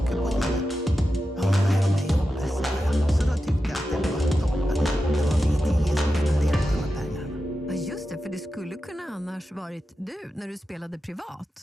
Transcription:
0.00 0.28 A#1 loud
0.00 3.89 C4 medium
0.00 2.09 F4 medium
0.00 2.09 A#4 medium
0.00 3.34 D5 medium
0.31 0.41 G1 loud
0.31 closed hi-hat medium
0.43 0.56 A#1 loud
0.43 clap loud
0.43 closed hi-hat medium
0.70 clap soft
0.70 open hi-hat medium
0.87 kick loud
0.87 closed hi-hat soft
0.98 kick loud
0.98 closed hi-hat medium
1.15 closed hi-hat soft
1.42 1.95 G2 loud
1.42 closed hi-hat soft
1.54 clap loud
1.54 closed hi-hat medium
1.70 snare medium
1.82 open hi-hat medium
1.98 closed hi-hat soft
2.09 2.23 D2 loud
2.09 6.54 D4 loud
2.09 kick loud
2.09 closed hi-hat medium
2.14 6.54 F#4 medium
2.25 2.78 C2 loud
2.44 6.54 A4 medium
2.53 6.54 C5 medium
2.65 clap loud
2.65 closed hi-hat medium
2.81 3.34 D2 loud
2.93 open hi-hat medium
3.09 kick loud
3.09 closed hi-hat soft
3.21 closed hi-hat medium
3.37 closed hi-hat soft
3.48 kick loud
3.65 snare medium
3.76 clap loud
3.76 closed hi-hat medium
3.92 4.02 C2 loud
4.04 4.17 C2 loud
4.04 snare medium
4.04 open hi-hat medium
4.20 4.30 D2 loud
4.20 closed hi-hat soft
4.22 closed hi-hat soft
4.27 4.45 D2 loud
4.27 kick loud
4.27 closed hi-hat soft
4.31 closed hi-hat medium
4.37 closed hi-hat soft
4.41 closed hi-hat soft
4.48 4.73 F#1 loud
4.48 closed hi-hat soft
4.75 4.85 D2 loud
4.75 closed hi-hat medium
4.87 5.01 F#1 loud
4.87 clap loud
4.87 closed hi-hat medium
5.03 5.29 D2 loud
5.15 clap soft
5.15 open hi-hat soft
5.19 open hi-hat soft
5.23 open hi-hat soft
5.27 open hi-hat soft
5.31 5.56 D2 loud
5.31 kick loud
5.31 closed hi-hat medium
5.31 open hi-hat soft
5.34 open hi-hat soft
5.37 open hi-hat medium
5.40 kick loud
5.40 closed hi-hat medium
5.40 open hi-hat medium
5.59 6.12 D2 medium
5.59 closed hi-hat soft
5.70 kick medium
5.87 closed hi-hat medium
5.98 clap loud
5.98 closed hi-hat medium
6.14 6.52 D2 loud
6.14 snare medium
6.14 closed hi-hat soft
6.26 open hi-hat medium
6.42 closed hi-hat soft
6.48 closed hi-hat soft
6.53 6.79 G1 medium
6.53 8.72 C4 medium
6.53 6.75 F4 medium
6.53 6.75 G4 medium
6.53 6.75 A#4 medium
6.53 6.75 D5 medium
6.53 kick loud
6.53 closed hi-hat soft
6.53 crash medium
6.53 impact medium
6.62 8.72 F4 medium
6.62 closed hi-hat soft
6.72 8.72 A#4 medium
6.79 8.72 D5 medium

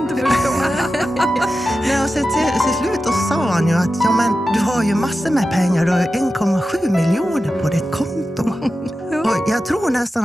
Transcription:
0.00 0.22 F#2 medium
0.00 0.32 C#3 soft
0.00 0.31 F#3 medium
0.00 0.31 A#3 soft
0.00 0.20 E4 medium
0.00 0.32 F#5 loud
0.00 0.27 A#5 loud
0.06 0.29 F#4 medium
0.26 1.64 B1 medium
0.26 1.20 C#6 loud
0.52 0.89 F#2 medium
0.77 1.13 F#3 medium
1.00 1.36 B3 medium
1.19 1.59 D4 medium
1.19 1.66 B5 loud
1.46 1.68 F#4 medium
1.66 3.07 D2 medium
1.66 2.22 A5 loud
1.92 2.29 A2 medium
2.15 2.52 F#3 medium
2.23 2.33 B5 medium
2.34 2.43 A5 medium
2.39 2.77 C4 soft
2.44 2.53 G5 medium
2.54 2.63 A5 medium
2.60 3.01 D4 medium
2.60 3.09 C6 loud
2.87 3.10 F#4 medium
3.08 4.47 G2 medium
3.08 4.02 C#6 loud
3.36 3.72 D3 medium
3.59 3.95 G3 medium
3.82 4.18 B3 medium
4.00 4.41 E4 medium
4.00 4.48 B5 loud
4.28 4.51 G4 medium
4.47 7.48 E2 medium
4.47 5.44 A5 loud
4.75 5.12 E3 medium
4.98 5.36 G3 medium
5.22 5.60 C#4 soft
5.42 5.85 E4 medium
5.42 5.93 G5 medium
5.70 6.10 G4 medium
5.92 6.36 C#5 medium
5.92 6.96 F#5 medium
6.21 6.61 G4 medium
6.46 6.87 C#5 medium
6.73 7.14 G4 medium
6.94 7.41 E4 medium
6.94 7.50 E5 medium
7.23 7.51 G3 soft
7.48 10.03 F#2 medium
7.48 9.26 C#5 medium
7.80 8.28 C#3 soft
8.09 8.58 F#3 soft
8.38 8.88 A#3 soft
8.69 9.17 C#4 soft
9.00 9.46 F#4 soft
9.26 9.74 A#4 medium
9.26 10.03 C#5 medium
9.26 10.03 A#5 medium
9.26 10.03 C#6 medium
9.58 10.01 F#4 soft
9.83 10.03 A#4 soft

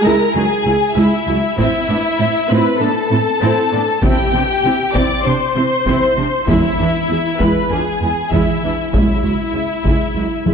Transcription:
0.04 0.13 C#2 medium
0.04 0.33 G#3 medium
0.04 0.33 E4 medium
0.04 0.35 A#4 medium
0.04 0.36 A#5 medium
0.34 0.44 C#2 soft
0.34 0.42 F#3 medium
0.34 0.43 D#4 soft
0.34 0.97 G#4 medium
0.34 0.95 G#5 medium
0.66 0.74 C#2 soft
0.66 0.74 G#3 soft
0.66 0.74 E4 soft
0.96 1.04 C#2 medium
0.96 1.25 G#3 medium
0.96 1.25 E4 medium
0.96 1.58 E4 medium
0.96 1.57 E5 medium
1.27 1.35 C#2 medium
1.27 1.35 F#3 medium
1.27 1.35 E4 soft
1.57 1.65 A2 medium
1.57 1.86 C4 medium
1.57 1.87 E4 medium
1.57 2.48 E4 medium
1.57 2.48 E5 medium
1.57 taiko medium
1.88 1.97 A2 soft
1.88 1.97 B3 soft
1.88 1.96 D4 soft
2.18 2.27 A2 soft
2.18 2.26 C4 soft
2.18 2.27 E4 soft
2.49 2.58 A2 medium
2.49 2.78 C4 medium
2.49 2.78 E4 medium
2.49 2.80 B4 medium
2.49 2.81 B5 medium
2.80 2.88 A2 soft
2.80 2.88 B3 soft
2.80 2.88 D4 soft
2.80 4.03 A4 medium
2.80 4.03 A5 medium
3.11 3.19 A2 soft
3.11 3.19 C4 soft
3.11 3.19 E4 soft
3.41 3.50 A2 medium
3.41 3.70 C4 medium
3.41 3.70 E4 medium
3.72 3.81 A2 soft
3.72 3.81 B3 soft
3.72 3.80 D4 medium
4.02 4.10 C3 medium
4.02 4.31 C4 medium
4.02 4.31 E4 medium
4.02 4.93 G4 medium
4.02 4.93 G5 medium
4.02 taiko medium
4.33 4.41 C3 soft
4.33 4.41 B3 soft
4.33 4.41 D4 soft
4.64 4.72 C3 soft
4.64 4.72 C4 soft
4.64 4.72 E4 soft
4.94 5.02 C3 medium
4.94 5.23 C4 medium
4.94 5.23 E4 medium
4.94 5.25 D5 medium
4.94 5.25 D6 medium
4.94 taiko medium
5.25 5.34 C3 soft
5.25 5.33 C4 soft
5.25 5.33 D4 soft
5.25 6.48 C5 medium
5.25 6.48 C6 medium
5.55 5.64 C3 soft
5.55 5.63 C4 soft
5.55 5.64 E4 soft
5.86 5.95 C3 medium
5.86 6.15 C4 soft
5.86 6.15 E4 soft
5.86 taiko medium
6.17 6.25 C3 soft
6.17 6.26 C4 soft
6.17 6.25 D4 soft
6.48 6.57 E2 medium
6.48 6.77 G#3 soft
6.48 6.77 E4 medium
6.48 7.38 E4 medium
6.48 7.38 E5 medium
6.48 taiko medium
6.78 6.87 E2 soft
6.78 6.87 E3 soft
6.78 6.86 D4 soft
7.09 7.17 E2 soft
7.09 7.18 G#3 soft
7.09 7.18 E4 soft
7.40 7.48 E2 medium
7.40 7.68 G#3 soft
7.40 7.69 E4 medium
7.40 7.71 B4 medium
7.40 7.71 B5 medium
7.40 taiko medium
7.70 7.78 E2 soft
7.70 7.80 D4 soft
7.70 7.80 F4 soft
7.70 8.32 G#4 soft
7.70 8.31 G#5 medium
8.01 8.09 E2 soft
8.01 8.11 G#3 soft
8.01 8.11 E4 soft
8.31 8.39 E2 soft
8.31 8.60 G#3 soft
8.31 8.60 E4 soft
8.31 8.92 E4 soft
8.31 8.91 E5 medium
8.31 taiko medium
8.62 8.70 E2 soft
8.62 8.71 E3 soft
8.62 8.71 D4 soft
8.92 9.01 C#2 soft
8.92 9.21 G#3 soft
8.92 9.21 E4 soft
8.92 10.53 E4 medium
8.92 10.53 E5 medium
8.92 taiko medium
9.23 9.31 C#2 soft
9.23 9.31 F#3 soft
9.23 9.31 E4 soft
9.54 9.62 C#2 soft
9.54 9.62 G#3 soft
9.54 9.62 E4 soft
9.85 9.93 C#2 soft
9.85 10.13 G#3 soft
9.85 10.13 E4 soft
9.85 taiko medium
10.16 10.24 C#2 soft
10.16 10.24 F#3 soft
10.16 10.24 E4 soft
10.46 10.53 C#2 soft
10.46 10.53 G#3 soft
10.46 10.53 E4 soft
10.46 taiko high medium

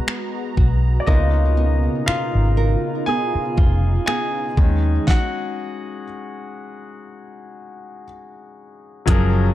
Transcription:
0.00 1.04 G#3 medium
0.00 1.07 G#3 medium
0.00 1.04 B3 medium
0.00 1.08 B3 medium
0.00 0.56 F#4 medium
0.00 1.04 F#4 medium
0.00 1.06 A#4 medium
0.00 1.09 B4 medium
0.00 4.54 A#5 medium
0.07 1.57 B3 medium
0.07 finger snap loud
0.57 0.97 B1 medium
0.57 1.18 F#4 medium
0.57 kick loud
1.00 1.07 D5 medium
1.06 1.87 C#2 medium
1.06 5.03 B2 medium
1.06 4.57 C#3 medium
1.06 4.54 C#3 medium
1.06 2.53 A#3 medium
1.06 2.54 B3 soft
1.06 5.03 D#4 medium
1.06 2.04 D#4 medium
1.06 4.54 F4 medium
1.06 2.07 F4 medium
1.06 2.56 A#4 medium
1.06 2.10 D#5 medium
1.06 kick medium
1.57 3.07 B3 medium
2.06 3.56 F4 medium
2.06 3.04 F4 medium
2.06 3.10 F5 medium
2.06 finger snap loud
2.06 muted fingered electric bass stroke soft
2.35 2.75 G#1 medium
2.57 4.68 A#4 medium
3.06 4.07 B3 medium
3.06 4.04 G#4 medium
3.06 4.05 G#5 loud
3.35 muted fingered electric bass stroke soft
3.57 3.97 F1 medium
3.57 4.68 F4 medium
3.57 kick loud
4.06 5.68 B3 medium
4.06 5.04 G#4 medium
4.06 5.10 G#5 medium
4.06 finger snap loud
4.57 4.97 D#2 medium
4.57 5.18 D#3 medium
4.57 6.03 G#3 medium
4.57 5.07 G#3 medium
4.57 6.04 C#4 medium
4.57 6.04 D#4 medium
4.57 kick loud
5.07 8.04 F#4 medium
5.07 8.03 F#5 medium
5.07 kick loud
5.07 snare medium
9.06 9.54 F#1 loud
9.06 9.54 F3 medium
9.06 9.54 F#3 medium
9.06 9.54 G#3 medium
9.06 9.54 C#4 medium
9.06 9.54 G#4 medium
9.06 9.54 A#4 medium
9.06 kick loud
9.06 closed hi-hat medium
9.10 9.54 A#4 medium

